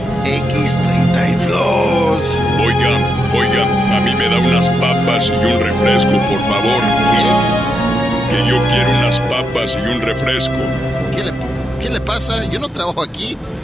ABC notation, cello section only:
X:1
M:3/4
L:1/8
Q:1/4=57
K:Fm
V:1 name="Cello section" clef=bass
F,3 G, A,2 | G,2 F,3 G, | A,3 B, ^G,2 | =E,4 z E, |]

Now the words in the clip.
X32. Oigan, oigan, a mí me da unas papas y un refresco, por favor. ¿Qué? Que yo quiero unas papas y un refresco. ¿Qué le, ¿Qué le pasa? Yo no trabajo aquí.